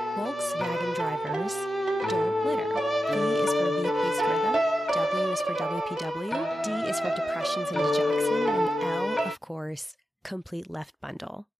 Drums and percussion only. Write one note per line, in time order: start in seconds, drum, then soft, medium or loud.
0.61 high woodblock medium
1.33 low woodblock soft
2.04 high woodblock medium
2.76 low woodblock soft
3.47 high woodblock medium
4.18 low woodblock soft
4.89 high woodblock medium
5.60 low woodblock soft
6.32 high woodblock medium
7.05 low woodblock soft
7.76 high woodblock medium
8.48 low woodblock soft
9.17 high woodblock medium